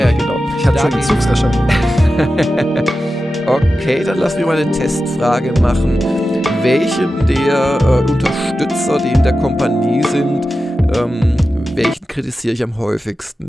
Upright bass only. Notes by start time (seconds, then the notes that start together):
0.04 A#1
0.47 muted upright bass stroke
0.64 C2
1.08 A#1
1.98 D#2
3.62 F2
5.56 F1
7.21 A1
7.64 muted upright bass stroke
7.81 C2
9.15 D2
10.79 E2
11.22 muted upright bass stroke
11.39 D2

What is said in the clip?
ja, ja, genau. Ich hatte schon eine Zugserscheinung. okay, dann lass mich mal eine Testfrage machen. Welchen der äh, Unterstützer, die in der Kompanie sind, ähm, welchen kritisiere ich am häufigsten?